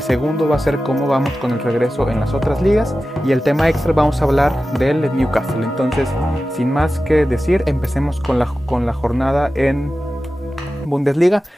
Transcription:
0.00 2.42 C#3 medium
0.00 2.42 G#3 medium
0.00 2.43 E4 medium
0.00 2.43 B4 medium
0.00 10.86 D#5 medium
0.09 kick loud
0.09 shaker soft
0.39 shaker soft
0.53 0.66 G#1 medium
0.68 shaker soft
1.26 finger snap medium
1.26 kick loud
1.26 shaker soft
1.84 shaker soft
1.99 2.40 G#1 loud
2.13 shaker soft
2.42 2.87 B1 loud
2.42 7.08 B2 medium
2.42 kick loud
2.42 shaker medium
2.57 7.08 F#3 medium
2.57 8.50 C#4 medium
2.72 7.08 A#4 medium
2.72 shaker soft
2.87 2.99 F#1 medium
3.01 shaker medium
3.16 low conga medium
3.59 4.03 F#1 medium
3.59 finger snap medium
3.59 kick loud
3.59 shaker medium
3.75 low conga medium
4.03 4.44 B1 loud
4.18 shaker medium
4.46 4.59 B1 medium
4.46 shaker soft
4.75 kick loud
4.75 shaker medium
5.05 shaker soft
5.19 5.32 F#1 medium
5.34 shaker medium
5.49 low conga medium
5.63 shaker soft
5.92 6.21 F#1 loud
5.92 finger snap medium
5.92 shaker medium
6.21 6.34 D#2 medium
6.21 shaker soft
6.50 shaker medium
6.79 7.05 D#2 loud
6.79 shaker soft
7.08 10.86 C#2 medium
7.08 10.86 C#3 medium
7.22 10.86 B4 medium
7.34 10.86 G#3 medium
7.51 10.86 E4 medium
8.25 finger snap medium
10.58 finger snap medium

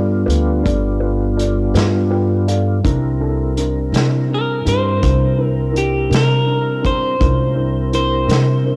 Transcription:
0.00 0.24 G2 medium
0.00 2.81 G3 medium
0.00 2.81 B3 medium
0.00 2.80 D4 medium
0.00 0.18 F4 medium
0.00 2.81 F4 medium
0.00 0.18 A4 medium
0.00 0.19 D5 medium
0.26 0.62 D2 medium
0.26 0.55 F4 medium
0.26 0.55 A4 medium
0.26 0.55 B4 medium
0.30 closed hi-hat medium
0.63 1.71 G1 medium
0.63 0.92 F4 medium
0.63 0.92 A4 medium
0.63 0.92 D5 medium
0.63 kick medium
0.63 closed hi-hat medium
0.99 1.28 F4 medium
0.99 1.28 A4 medium
0.99 1.28 B4 medium
1.37 1.65 F4 medium
1.37 1.65 A4 medium
1.37 1.65 D5 medium
1.37 closed hi-hat medium
1.74 2.80 G2 medium
1.74 2.02 F4 medium
1.74 2.02 A4 soft
1.74 2.02 B4 medium
1.74 snare loud
1.74 closed hi-hat medium
2.10 2.38 F4 medium
2.10 2.38 A4 medium
2.10 2.38 B4 medium
2.10 2.45 G5 medium
2.48 2.75 F4 medium
2.48 2.75 A4 medium
2.48 2.75 D5 medium
2.48 2.82 F5 medium
2.48 closed hi-hat medium
2.84 3.90 C2 medium
2.84 7.17 G3 medium
2.84 7.16 C4 medium
2.84 3.11 D4 medium
2.84 3.11 E4 medium
2.84 7.16 E4 medium
2.84 3.12 A#4 medium
2.84 7.17 A#4 medium
2.84 kick medium
2.84 closed hi-hat medium
3.20 3.48 D4 medium
3.20 3.48 E4 medium
3.20 3.48 A4 medium
3.57 3.84 D4 medium
3.57 3.85 E4 medium
3.57 3.85 A#4 medium
3.57 closed hi-hat medium
3.92 4.62 C3 medium
3.92 4.21 D4 medium
3.92 4.21 E4 medium
3.92 4.21 A#4 medium
3.92 snare medium
3.92 closed hi-hat medium
4.29 4.57 D4 soft
4.29 4.57 E4 soft
4.29 4.57 A#4 medium
4.34 4.68 A#4 medium
4.65 5.00 G2 medium
4.65 4.93 D4 medium
4.65 4.93 E4 soft
4.65 4.93 G4 medium
4.65 5.46 C5 medium
4.65 closed hi-hat medium
5.02 6.08 C2 medium
5.02 5.29 D4 medium
5.02 5.29 E4 medium
5.02 5.29 A#4 medium
5.02 kick medium
5.02 closed hi-hat medium
5.37 5.65 D4 soft
5.37 5.65 E4 soft
5.37 5.65 A#4 medium
5.46 5.80 A#4 medium
5.72 6.01 D4 medium
5.72 6.01 E4 soft
5.72 6.01 A#4 medium
5.72 closed hi-hat medium
5.78 6.14 G4 medium
6.09 7.16 C3 medium
6.09 6.37 D4 soft
6.09 6.37 E4 soft
6.09 6.38 A#4 medium
6.09 closed hi-hat medium
6.15 6.86 A#4 medium
6.15 snare loud
6.46 6.74 D4 medium
6.46 6.74 E4 soft
6.46 6.74 A#4 medium
6.82 7.10 D4 medium
6.82 7.10 E4 soft
6.82 7.10 A#4 medium
6.82 kick medium
6.82 closed hi-hat medium
6.86 7.94 C5 medium
7.20 8.25 C2 medium
7.20 7.56 G#3 medium
7.20 7.56 C#4 medium
7.20 7.47 D4 medium
7.20 7.48 E4 medium
7.20 7.56 F4 medium
7.20 7.54 A#4 medium
7.20 7.48 A#4 medium
7.20 kick loud
7.20 closed hi-hat medium
7.55 8.76 G3 medium
7.55 8.76 C4 medium
7.55 7.83 D4 medium
7.55 8.76 E4 medium
7.55 7.83 E4 soft
7.55 8.76 A#4 medium
7.55 7.83 A#4 medium
7.92 8.20 D4 soft
7.92 8.20 E4 soft
7.92 8.20 A#4 medium
7.92 8.76 C5 medium
7.92 closed hi-hat medium
8.28 8.76 C3 medium
8.28 8.55 D4 medium
8.28 8.56 E4 soft
8.28 8.56 A#4 medium
8.28 snare loud
8.28 closed hi-hat medium
8.64 8.76 D4 soft
8.64 8.76 E4 soft
8.64 8.76 A#4 medium

